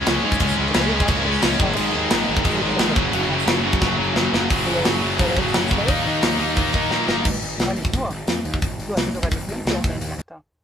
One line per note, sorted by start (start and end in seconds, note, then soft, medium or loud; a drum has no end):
0.06 0.18 C#2 medium
0.06 0.24 C#3 medium
0.06 0.24 G#3 medium
0.06 0.23 C#4 loud
0.06 snare loud
0.06 crash medium
0.24 0.35 G#2 medium
0.24 0.39 C#3 medium
0.24 0.41 G#3 medium
0.24 0.40 C#4 medium
0.32 kick medium
0.40 0.52 C#2 medium
0.40 0.56 C#3 loud
0.40 0.57 G#3 loud
0.40 0.55 C#4 loud
0.40 kick loud
0.40 crash medium
0.56 0.69 C#2 medium
0.56 0.72 C#3 medium
0.56 0.73 G#3 loud
0.56 0.73 C#4 medium
0.73 0.98 C#2 loud
0.73 0.91 C#3 medium
0.73 0.91 G#3 medium
0.73 0.90 C#4 loud
0.73 snare loud
0.73 crash medium
0.91 1.06 C#3 medium
0.91 1.06 G#3 loud
0.91 1.06 C#4 loud
1.00 kick loud
1.07 1.21 C#2 medium
1.07 1.25 C#3 medium
1.07 1.24 G#3 medium
1.07 1.23 C#4 medium
1.07 kick loud
1.07 crash medium
1.25 1.37 C#2 medium
1.25 1.40 C#3 medium
1.25 1.40 G#3 loud
1.25 1.41 C#4 loud
1.41 1.55 C#2 medium
1.41 1.58 C#3 medium
1.41 1.58 G#3 medium
1.41 1.58 C#4 loud
1.41 snare loud
1.41 crash medium
1.59 1.71 G#1 loud
1.59 1.75 G#2 loud
1.59 1.75 D#3 loud
1.59 1.75 G#3 loud
1.59 kick loud
1.76 1.89 G#1 loud
1.76 1.90 G#2 medium
1.76 1.91 D#3 medium
1.76 1.91 G#3 loud
1.76 crash medium
1.91 2.06 D#2 medium
1.91 2.10 G#2 medium
1.91 2.10 D#3 medium
1.91 2.09 G#3 loud
2.10 2.23 G#1 loud
2.10 2.26 G#2 medium
2.10 2.26 D#3 medium
2.10 2.27 G#3 medium
2.10 snare loud
2.10 crash medium
2.27 2.40 G#1 medium
2.27 2.43 G#2 loud
2.27 2.43 D#3 loud
2.27 2.43 G#3 loud
2.37 kick medium
2.44 2.56 G#1 loud
2.44 2.60 G#2 medium
2.44 2.60 D#3 medium
2.44 2.60 G#3 medium
2.44 kick medium
2.44 crash medium
2.61 2.74 G#1 loud
2.61 2.78 G#2 loud
2.61 2.78 D#3 loud
2.61 2.78 G#3 loud
2.78 2.90 G#1 loud
2.78 2.95 G#2 medium
2.78 2.95 D#3 medium
2.78 2.95 G#3 medium
2.78 snare loud
2.78 crash medium
2.95 3.08 F#1 medium
2.95 3.12 F#2 medium
2.95 3.11 C#3 loud
2.95 3.11 F#3 loud
2.95 kick loud
3.12 3.25 F#1 loud
3.12 3.28 F#2 medium
3.12 3.28 C#3 loud
3.12 3.29 F#3 loud
3.12 crash medium
3.29 3.41 F#1 medium
3.29 3.45 F#2 medium
3.29 3.45 C#3 loud
3.29 3.45 F#3 loud
3.46 3.70 F#1 loud
3.46 3.60 F#2 medium
3.46 3.61 C#3 medium
3.46 3.61 F#3 loud
3.46 snare loud
3.46 crash medium
3.61 3.79 F#2 loud
3.61 3.79 C#3 loud
3.61 3.79 F#3 loud
3.73 kick medium
3.80 3.94 F#1 loud
3.80 3.96 F#2 medium
3.80 3.97 C#3 medium
3.80 3.98 F#3 medium
3.80 kick loud
3.80 snare medium
3.97 4.10 F#1 medium
3.97 4.15 F#2 medium
3.97 4.14 C#3 loud
3.97 4.14 F#3 loud
4.14 4.26 F#1 loud
4.14 4.31 F#2 medium
4.14 4.31 C#3 medium
4.14 4.32 F#3 loud
4.14 snare loud
4.32 4.45 F#1 medium
4.32 4.48 F#2 medium
4.32 4.48 C#3 medium
4.32 4.49 F#3 loud
4.32 snare loud
4.50 4.66 F#1 medium
4.50 4.66 F#2 medium
4.50 4.65 C#3 loud
4.50 4.65 F#3 loud
4.50 kick loud
4.50 open hi-hat medium
4.66 4.83 F#1 medium
4.66 4.82 F#2 medium
4.66 4.82 C#3 medium
4.66 4.83 F#3 loud
4.83 5.01 F#1 loud
4.83 5.00 F#2 medium
4.83 5.00 C#3 medium
4.83 5.00 F#3 loud
4.83 snare loud
4.83 open hi-hat medium
5.01 5.18 F#1 medium
5.01 5.17 F#2 medium
5.01 5.17 C#3 medium
5.01 5.17 F#3 medium
5.18 5.35 F#1 loud
5.18 5.35 F#2 medium
5.18 5.34 C#3 medium
5.18 5.33 F#3 medium
5.18 kick loud
5.18 open hi-hat medium
5.34 5.52 F#1 medium
5.34 5.52 F#2 medium
5.34 5.52 C#3 medium
5.34 5.52 F#3 medium
5.34 kick medium
5.53 5.85 F#1 medium
5.53 5.69 F#2 medium
5.53 5.69 C#3 loud
5.53 5.69 F#3 loud
5.53 snare loud
5.53 open hi-hat medium
5.71 5.87 F#2 medium
5.71 5.86 C#3 medium
5.71 5.87 F#3 medium
5.71 kick medium
5.86 6.04 D#2 loud
5.86 6.04 D#3 medium
5.86 6.03 A#3 medium
5.86 6.03 D#4 loud
5.86 kick loud
5.86 open hi-hat medium
6.04 6.21 D#2 medium
6.04 6.21 D#3 medium
6.04 6.21 A#3 medium
6.04 6.22 D#4 loud
6.22 6.38 D#2 medium
6.22 6.38 D#3 medium
6.22 6.38 A#3 loud
6.22 6.37 D#4 loud
6.22 snare loud
6.22 open hi-hat medium
6.39 6.55 D#2 medium
6.39 6.54 D#3 medium
6.39 6.55 A#3 medium
6.39 6.55 D#4 medium
6.56 6.72 D#2 medium
6.56 6.73 D#3 medium
6.56 6.73 A#3 medium
6.56 6.72 D#4 medium
6.56 kick loud
6.56 open hi-hat medium
6.73 6.89 D#2 medium
6.73 6.89 D#3 medium
6.73 6.89 A#3 medium
6.73 6.90 D#4 medium
6.73 kick medium
6.90 7.06 A#2 medium
6.90 7.07 D#3 medium
6.90 7.06 A#3 loud
6.90 7.06 D#4 loud
6.90 snare medium
7.07 7.24 G1 medium
7.07 7.24 D#3 medium
7.07 7.24 A#3 medium
7.07 7.24 D#4 medium
7.07 snare medium
7.25 7.37 G#1 medium
7.25 kick loud
7.25 crash medium
7.42 7.54 G#1 medium
7.42 open hi-hat soft
7.58 7.70 C2 medium
7.58 snare loud
7.58 open hi-hat medium
7.75 7.87 G#1 medium
7.75 open hi-hat soft
7.85 kick medium
7.94 8.05 G#1 medium
7.94 kick medium
7.94 open hi-hat medium
8.10 8.22 G#1 medium
8.10 open hi-hat soft
8.28 8.39 F2 medium
8.28 snare loud
8.28 open hi-hat medium
8.45 8.57 D#2 medium
8.45 open hi-hat soft
8.54 kick medium
8.62 8.74 G#1 medium
8.62 kick medium
8.62 open hi-hat medium
8.79 8.91 G#1 medium
8.79 open hi-hat soft
8.96 9.08 C2 medium
8.96 snare loud
8.96 open hi-hat medium
9.14 9.26 G#1 medium
9.14 open hi-hat soft
9.23 kick medium
9.31 9.44 G#1 medium
9.31 kick medium
9.31 open hi-hat medium
9.48 9.60 G#1 medium
9.48 open hi-hat soft
9.65 9.77 C#2 medium
9.65 snare loud
9.65 open hi-hat medium
9.84 9.95 D#2 medium
9.84 kick loud
9.84 open hi-hat medium
10.01 10.13 D#2 medium
10.01 open hi-hat medium
10.18 10.22 D#2 medium